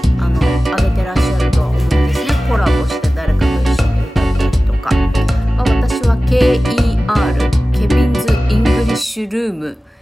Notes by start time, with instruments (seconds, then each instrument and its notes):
0.04 fingered electric bass B1, kick, closed hi-hat
0.41 fingered electric bass B1, clean electric guitar D4 F#4 B4 D5, kick, open hi-hat
0.65 clean electric guitar D4 F#4 B4 D5, closed hi-hat
0.78 fingered electric bass A1, kick, cross-stick, closed hi-hat
1.16 fingered electric bass B1, clean electric guitar D4 F#4 B4 D5, kick, cross-stick, open hi-hat
1.40 clean electric guitar D4 F#4 B4 D5, closed hi-hat
1.53 fingered electric bass B1, kick, closed hi-hat
1.91 fingered electric bass C#2, clean electric guitar D4 F#4 B4 D5, kick, closed hi-hat
2.15 clean electric guitar D4 F#4 B4 D5, closed hi-hat
2.29 fingered electric bass B1, kick, cross-stick, closed hi-hat
2.66 clean electric guitar D4 F#4 B4 D5, kick, open hi-hat
2.90 clean electric guitar D4 F#4 B4 D5, closed hi-hat
3.04 kick, closed hi-hat
3.27 fingered electric bass F#1
3.41 fingered electric bass B1, clean electric guitar C#4 F#4 A4 C#5, kick, open hi-hat
3.65 clean electric guitar C#4 F#4 A4 C#5, closed hi-hat
3.79 fingered electric bass A1, kick, cross-stick, closed hi-hat
4.16 fingered electric bass F#1, clean electric guitar C#4 F#4 A4 C#5, kick, open hi-hat
4.39 clean electric guitar C#4 F#4 A4 C#5, closed hi-hat
4.53 fingered electric bass G#1, kick, closed hi-hat
4.91 fingered electric bass F#1, clean electric guitar C#4 F#4 A4 C#5, kick, closed hi-hat
5.14 fingered electric bass G#1, clean electric guitar C#4 F#4 A4 C#5, closed hi-hat
5.28 fingered electric bass A1, kick, cross-stick, closed hi-hat
5.66 fingered electric bass A1, clean electric guitar C#4 F#4 A4 C#5, kick, closed hi-hat
5.90 clean electric guitar C#4 F#4 A4 C#5, closed hi-hat
6.03 fingered electric bass B1, kick, closed hi-hat
6.27 tonewheel organ B2 F#3
6.41 fingered electric bass B1, tonewheel organ B3 D4 F#4, clean electric guitar D4 F#4 B4 D5, kick, open hi-hat
6.65 tonewheel organ B2 F#3, clean electric guitar D4 F#4 B4 D5, closed hi-hat
6.78 fingered electric bass A1, kick, cross-stick, closed hi-hat
7.02 tonewheel organ B2 F#3
7.15 fingered electric bass B1, tonewheel organ B3 D4 F#4, clean electric guitar D4 F#4 B4 D5, kick, cross-stick, open hi-hat
7.39 tonewheel organ B2 F#3, clean electric guitar D4 F#4 B4 D5, closed hi-hat
7.53 fingered electric bass B1, kick, closed hi-hat
7.76 tonewheel organ B2 F#3
7.89 fingered electric bass C#2, tonewheel organ B3 D4 F#4, clean electric guitar D4 F#4 B4 D5, kick, closed hi-hat
8.14 tonewheel organ B2 F#3, clean electric guitar D4 F#4 B4 D5, closed hi-hat
8.28 fingered electric bass B1, kick, cross-stick, closed hi-hat
8.51 tonewheel organ B2 F#3
8.64 tonewheel organ B3 D4 F#4, clean electric guitar D4 F#4 B4 D5, kick, open hi-hat
8.88 tonewheel organ B2 F#3, clean electric guitar D4 F#4 B4 D5, closed hi-hat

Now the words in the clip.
あの上げてらっしゃるとは思うんですね。コラボして誰かと一緒に歌ったりとか、まあ、私は KER Kevin's English Room っ